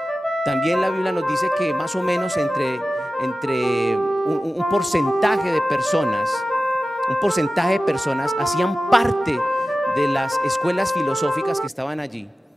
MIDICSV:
0, 0, Header, 1, 2, 480
1, 0, Start_track
1, 0, Tempo, 318810
1, 1113, Time_signature, 12, 3, 24, 8
1, 17587, End_track
2, 0, Start_track
2, 0, Title_t, "Accordion"
2, 0, Program_c, 0, 21
2, 125, Note_on_c, 0, 74, 78
2, 239, Note_off_c, 0, 74, 0
2, 355, Note_on_c, 0, 76, 96
2, 1105, Note_on_c, 0, 72, 84
2, 1117, Note_off_c, 0, 76, 0
2, 1328, Note_on_c, 0, 70, 76
2, 1357, Note_off_c, 0, 72, 0
2, 1568, Note_on_c, 0, 69, 71
2, 1589, Note_off_c, 0, 70, 0
2, 1804, Note_off_c, 0, 69, 0
2, 1830, Note_on_c, 0, 72, 85
2, 2289, Note_on_c, 0, 74, 84
2, 2328, Note_off_c, 0, 72, 0
2, 2544, Note_on_c, 0, 72, 84
2, 2550, Note_off_c, 0, 74, 0
2, 2779, Note_on_c, 0, 70, 71
2, 2798, Note_off_c, 0, 72, 0
2, 3026, Note_on_c, 0, 72, 78
2, 3035, Note_off_c, 0, 70, 0
2, 3258, Note_on_c, 0, 76, 86
2, 3279, Note_off_c, 0, 72, 0
2, 3494, Note_on_c, 0, 74, 79
2, 3515, Note_off_c, 0, 76, 0
2, 3747, Note_on_c, 0, 72, 80
2, 3753, Note_off_c, 0, 74, 0
2, 3969, Note_on_c, 0, 70, 81
2, 3975, Note_off_c, 0, 72, 0
2, 4231, Note_off_c, 0, 70, 0
2, 4233, Note_on_c, 0, 74, 79
2, 4481, Note_on_c, 0, 70, 76
2, 4483, Note_off_c, 0, 74, 0
2, 4710, Note_on_c, 0, 72, 81
2, 4727, Note_off_c, 0, 70, 0
2, 4956, Note_on_c, 0, 70, 74
2, 4962, Note_off_c, 0, 72, 0
2, 5181, Note_off_c, 0, 70, 0
2, 5198, Note_on_c, 0, 69, 67
2, 5446, Note_off_c, 0, 69, 0
2, 5451, Note_on_c, 0, 67, 72
2, 6586, Note_off_c, 0, 67, 0
2, 6907, Note_on_c, 0, 65, 88
2, 7347, Note_off_c, 0, 65, 0
2, 7369, Note_on_c, 0, 65, 79
2, 7612, Note_off_c, 0, 65, 0
2, 7612, Note_on_c, 0, 67, 93
2, 8087, Note_on_c, 0, 70, 90
2, 8101, Note_off_c, 0, 67, 0
2, 8327, Note_on_c, 0, 72, 97
2, 8331, Note_off_c, 0, 70, 0
2, 8819, Note_off_c, 0, 72, 0
2, 8827, Note_on_c, 0, 74, 88
2, 9061, Note_off_c, 0, 74, 0
2, 9066, Note_on_c, 0, 72, 93
2, 9529, Note_on_c, 0, 70, 96
2, 9547, Note_off_c, 0, 72, 0
2, 9772, Note_off_c, 0, 70, 0
2, 9785, Note_on_c, 0, 72, 105
2, 10267, Note_off_c, 0, 72, 0
2, 10271, Note_on_c, 0, 70, 91
2, 10503, Note_off_c, 0, 70, 0
2, 10508, Note_on_c, 0, 72, 97
2, 10976, Note_on_c, 0, 69, 86
2, 10988, Note_off_c, 0, 72, 0
2, 11214, Note_on_c, 0, 70, 94
2, 11215, Note_off_c, 0, 69, 0
2, 11451, Note_on_c, 0, 65, 81
2, 11454, Note_off_c, 0, 70, 0
2, 11693, Note_off_c, 0, 65, 0
2, 11711, Note_on_c, 0, 67, 78
2, 11942, Note_off_c, 0, 67, 0
2, 11952, Note_on_c, 0, 70, 94
2, 12422, Note_on_c, 0, 69, 93
2, 12429, Note_off_c, 0, 70, 0
2, 12652, Note_on_c, 0, 65, 95
2, 12658, Note_off_c, 0, 69, 0
2, 13092, Note_off_c, 0, 65, 0
2, 13147, Note_on_c, 0, 65, 78
2, 13368, Note_on_c, 0, 67, 90
2, 13380, Note_off_c, 0, 65, 0
2, 13853, Note_on_c, 0, 70, 83
2, 13857, Note_off_c, 0, 67, 0
2, 14092, Note_off_c, 0, 70, 0
2, 14099, Note_on_c, 0, 72, 99
2, 14535, Note_off_c, 0, 72, 0
2, 14568, Note_on_c, 0, 74, 89
2, 14800, Note_on_c, 0, 72, 98
2, 14809, Note_off_c, 0, 74, 0
2, 15283, Note_on_c, 0, 70, 89
2, 15292, Note_off_c, 0, 72, 0
2, 15525, Note_on_c, 0, 72, 102
2, 15526, Note_off_c, 0, 70, 0
2, 15994, Note_on_c, 0, 70, 88
2, 16014, Note_off_c, 0, 72, 0
2, 16217, Note_off_c, 0, 70, 0
2, 16226, Note_on_c, 0, 72, 92
2, 16712, Note_on_c, 0, 69, 80
2, 16723, Note_off_c, 0, 72, 0
2, 16938, Note_on_c, 0, 72, 93
2, 16959, Note_off_c, 0, 69, 0
2, 17182, Note_on_c, 0, 67, 76
2, 17192, Note_off_c, 0, 72, 0
2, 17414, Note_on_c, 0, 69, 74
2, 17433, Note_off_c, 0, 67, 0
2, 17587, Note_off_c, 0, 69, 0
2, 17587, End_track
0, 0, End_of_file